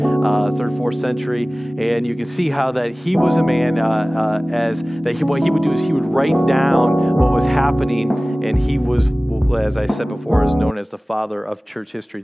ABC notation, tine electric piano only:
X:1
M:4/4
L:1/16
Q:"Swing 16ths" 1/4=67
K:Bdor
V:1 name="Tine electric piano"
z16 | z6 z [E,C] [G,E] F2 [B,G]2 z3 | z16 |]
V:2 name="Tine electric piano"
[D,A,B,CF]6 z8 [E,G,B,CE]2- | [E,G,B,CE]4 z8 [E,=G,^A,CF]2 [E,G,A,CF]2 | [D,A,B,CF]6 z8 [E,G,B,CG]2 |]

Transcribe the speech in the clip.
uh, third, fourth century, and you can see how that he was a man uh, uh as that he, what he would do is he would write down what was happening, and he was, as I said before, is known as the father of church history.